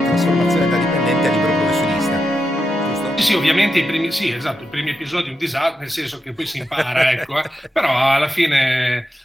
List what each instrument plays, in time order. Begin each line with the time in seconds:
Already playing: synth drone D#3, string section G#3 C#4 C#5 F5, handpan A#3 C#4, cello C#4
0.10 handpan F3, string section B4
0.22 cello F4
0.61 handpan C#5
0.82 cello D#4
1.99 cello C#4
2.58 cello D#4
3.17 cello C#4
4.34 cello B3
5.50 cello C#4